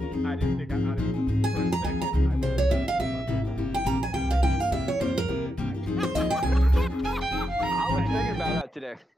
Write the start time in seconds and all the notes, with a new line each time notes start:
Already playing: D#2
0.00 C#4 F4 A#4
0.11 F2 F3 C4 D#4 G#4
0.41 C3 F3 C4 D#4 G#4
0.69 G#2 F3 C4 D#4 G#4
0.97 A#2 F3 C4 D#4 G#4
1.14 C4 D#4 G#4
1.27 G#2 F3 C4 D#4 G#4
1.44 G#5
1.55 F2 F3 C4 D#4 G#4
1.72 A#5
1.84 D#2 F3 C4 D#4 G#4 G#5
2.02 A#5
2.13 C#2 F3 C4 D#4 G#4
2.30 C4 D#4 G#4
2.41 C2 C3 G3 A#3 E4 G4 C5
2.58 C#5
2.70 G1 C3 G3 A#3 E4 G4 E5
2.88 F5
2.99 A#1 C3 G3 A#3 E4 G4 E5
3.27 G#1 C3 G3 A#3 E4 G4
3.45 A#3 E4 G4
3.56 G1 C3 G3 A#3 E4 G4
3.74 G5
3.85 A#1 C3 G3 A#3 E4 G4 A#5
4.03 G#5
4.13 C2 C3 G3 A#3 E4 G4 G5
4.31 F5
4.42 G2 C3 G3 A#3 E4 G4 G5
4.59 A#3 E4 G4 F5
4.71 E2 C3 G3 A#3 E4 G4 E5
4.88 C#5
5.00 F2 C3 G3 A#3 E4 G4 C5
5.18 A#4
5.28 E2 C3 G3 A#3 E4 G4
5.57 G2 C3 G3 A#3 E4 G4
5.74 A#3 E4 G4
5.86 F2 F3 C4 D#4 G#4
6.03 C5
6.14 D#2 F3 C4 D#4 G#4 D#5
6.30 G5
6.43 C2 F3 C4 D#4 G#4 G#5
6.72 E2 F3 C4 D#4 G#4
6.90 C4 D#4 G#4
7.01 F1 F3 C4 D#4 G#4 G#5
7.21 G5
7.30 F1 F3 C4 D#4 G#4
7.50 F5
7.59 G1 F3 C4 D#4 G#4 A#5
7.88 G#1 F3 C4 D#4 G#4
8.04 C4 D#4 G#4
8.08 G#5
8.16 A#1 F3 G#3 C#4 F4 A#4
8.37 G5
8.45 F3 G#3 C#4 F4 A#4